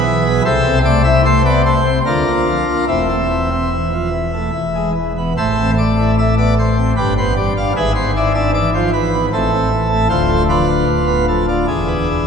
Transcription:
pipe organ
Already playing: B1 B2 E4 G#4 B4
0.06 E3
0.27 B3
0.45 C2 C3 A4 C5 E5
0.65 C4
0.85 A3 D5
1.04 E4 E5
1.25 A3 C5
1.45 B3 D5
1.65 A3 C5
1.86 C4
2.06 D2 D3 D4 F4 A#4
2.27 A#3
2.47 F3
2.67 A#3
2.88 E1 E2 A3 C4 E4
3.09 A3
3.30 E3
3.51 C4
3.72 E3
3.93 F3
4.13 E3
4.34 A3
4.55 E1 E2
4.75 G#3
4.95 E3
5.18 B3
5.37 A1 A2 A4 C5 E5
5.58 C4
5.78 A3 D5
5.99 E4
6.18 A3 E5
6.38 B3 D5
6.59 A3 C5
6.77 C4
6.97 G1 G2 D4 G4 B4
7.18 B3 C5
7.37 G3 D5
7.57 D4 F5
7.77 G#1 G#2 G#4 B4 E5
7.95 B3 C5
8.17 E4 D5
8.34 D4 E5
8.54 E3 D5
8.75 F3 C5
8.93 E3 B4
9.13 B3
9.33 A1 A2 C4 E4 A4
9.52 C4
9.70 E3
9.91 A3
10.09 D1 D2 F4 A4 C5
10.29 A3
10.49 F3 D4 F4 B4
10.68 D4
10.87 D1 D2
11.07 B3
11.27 F3 A4
11.48 D4 F4
11.67 E1 E2 D4 E4 G#4
11.88 B3
12.10 E3

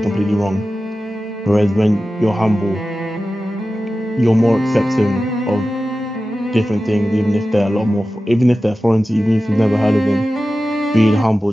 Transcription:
cello
0.10 G3
0.55 A3
1.45 G3
1.90 F3
2.75 E3
3.16 G3
3.58 A3
4.40 C3 C4
5.16 B3
5.54 C4
6.15 A3
6.34 B3
6.74 A3
7.54 G3
9.12 A3
9.52 C4
10.35 D4
11.16 C4

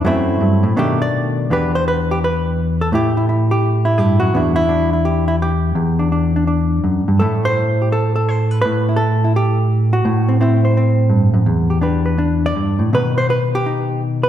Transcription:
hollow-body jazz guitar
0.04 F#2 F#3 A3 C4 E4
0.41 G2
0.63 A2
0.77 B2 D#3 A3 D4 G4
1.02 D5
1.50 E2 B3 D4 G4 B4
1.75 C5
1.88 B4
2.11 G4
2.24 B4
2.81 A4
2.92 A2 A3 E4 G4
3.17 E4
3.29 E4
3.51 G4
3.85 E4
3.98 G2 G4
4.20 F#2 F#4
4.34 E2 B3 D4 E4
4.56 E4
4.69 D4
4.93 E4
5.05 G4
5.28 E4
5.42 G4
5.75 E2
5.99 D4
6.12 D4
6.36 D4
6.47 D4
6.84 F#2
7.08 G2
7.20 A2 A3 E4 A4
7.45 C5
7.82 G4
7.92 A4
8.16 A4
8.29 C5
8.51 B4
8.62 A2 B4
8.89 E4
8.96 A4
9.24 E4
9.36 G4
9.93 F#4
10.05 A2
10.29 C4
10.41 C4 E4 C5
10.65 C5
10.77 C4
11.10 G2
11.34 F#2
11.46 E2
11.70 G4
11.81 D4 G4 B4
12.06 B4
12.18 D4
12.46 D5
12.56 G2
12.79 A2
12.93 B2 D#3 D#4 B4
13.18 C5
13.30 B4
13.55 G4
13.66 D#4
14.23 B4

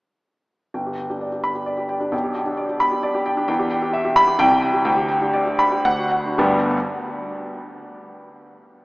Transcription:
grand piano
0.74 G1 G5
0.86 G4
0.98 G5
1.10 D4 G4
1.21 D5
1.32 G4
1.44 B5
1.55 G4
1.66 D5
1.77 G4
1.89 G5
2.00 D4 G4
2.12 B1 G5
2.24 G4
2.35 G5
2.46 D4 G4
2.57 D5
2.69 G4
2.80 B5
2.92 G4
3.03 D5
3.15 G4
3.26 G5
3.37 D4 G4
3.48 E2 G5
3.59 G4
3.71 G5
3.82 G4
3.93 E5
4.05 G4
4.16 B5
4.27 G4
4.39 C2 G5
4.51 G4
4.62 G5
4.73 G4
4.85 D2 G5
4.97 G4
5.09 G5
5.21 D4 G4
5.33 D5
5.46 G4
5.59 B5
5.72 G4
5.85 D2 F#5
5.98 F#4
6.11 F#5
6.25 D4 F#4
6.38 G1 D2 G3 B3 D4 G4

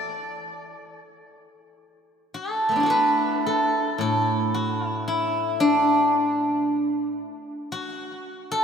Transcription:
guzheng
Already playing: E3 E4 F#4 A4 D5
2.34 A4
2.69 A3 B3
2.76 D4
2.80 E4 F#4
2.86 A4 B4
3.46 A4
3.98 A2 A4
4.54 F#4
4.86 E4
5.08 E4
5.60 D4
7.72 F#4
8.52 A4

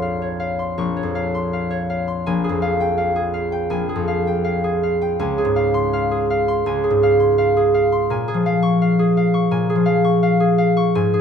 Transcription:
harp
Already playing: A#1 F2 C5 C#5 C6 C#6
0.02 F5
0.22 C#5
0.40 F5
0.59 C6
0.78 A#1 C#6
0.97 C#5
1.03 F2
1.15 F5
1.34 C6
1.53 F5
1.71 C#5
1.90 F5
2.08 C6
2.26 A#1 G#5
2.44 G#4
2.49 F2
2.62 F5
2.80 G5
2.98 F5
3.16 G#4
3.34 F5
3.52 G5
3.70 A#1 G#5
3.89 G#4
3.96 F2
4.08 F5
4.27 G5
4.44 F5
4.64 G#4
4.83 F5
5.02 G5
5.19 C#2 G#5
5.38 G#4
5.45 G#2
5.56 F5
5.74 C6
5.93 F5
6.11 G#4
6.30 F5
6.48 C6
6.66 C#2 G#5
6.84 G#4
6.90 G#2
7.03 F5
7.20 C6
7.38 F5
7.57 G#4
7.74 F5
7.92 C6
8.10 A#2 G#5
8.28 G#4
8.34 F3
8.46 F5
8.63 C#6
8.82 F5
8.99 G#4
9.17 F5
9.34 C#6
9.51 A#2 G#5
9.70 G#4
9.75 F3
9.86 F5
10.04 C#6
10.23 F5
10.40 G#4
10.58 F5
10.77 C#6
10.95 G#2 G#5
11.14 G#4

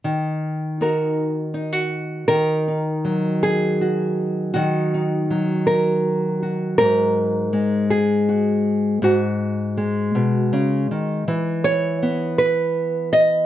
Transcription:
nylon-string guitar
0.04 D#3
0.81 D#4 F#4 A#4
1.54 D#4
1.73 F#4
2.28 D#3 A#4
2.68 D#4
3.05 F#3
3.43 G#4
3.81 F#4
4.54 D#3 F#4
4.94 D#4
5.30 F#3
5.67 A#4
6.42 F#4
6.78 G#2 A#4
7.53 G#3
7.90 G#4
8.29 F#4
9.02 G#2 F#4
9.77 G#3
10.15 B2
10.53 C#3
10.91 D#3
11.28 E3
11.64 C#5
12.02 B3
12.38 B4
13.13 D#5

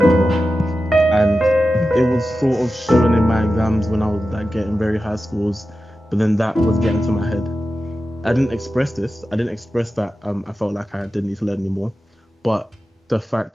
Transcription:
grand piano
0.00 E2 F#3 B3 D#4 B4
0.92 D#5
1.41 C5
1.91 B4
2.89 E2 F#3 B3 D#4 A4
6.55 E2 B2 E4
8.24 G4 B4

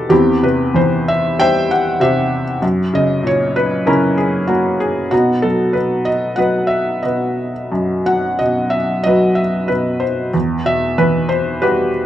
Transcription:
felt piano
Already playing: B2 E3 G3 E4 G4 A4 B4 C5
0.09 E2 C4 E4 G4
0.43 C3 B4
0.74 E3 C5
1.08 E5
1.39 G3 C5 E5 G5
1.71 F#5
2.00 C3 G4 C5 E5
2.62 F#2
2.93 C#3 D#5
3.23 A#2 C#5
3.56 B4
3.86 C#3 C#4 E4 A#4
4.18 G#4
4.47 A#3 F#4
4.80 G#4
5.11 B2 B3 D#4 F#4
5.42 F#3 A4
5.73 B2 B4
6.05 D#5
6.36 F#3 B4 D#5 F#5
6.67 E5
7.03 B2 F#4 B4 D#5
7.72 F#2
8.06 F#3 F#5
8.39 B2 D#5
8.70 E5
9.04 F#3 F#4 B4 D#5
9.35 E5
9.68 B2 B4
10.00 C5
10.34 E2
10.65 B2 E5
10.98 E3 B4
11.29 C5
11.62 G3 F#4 G4 B4

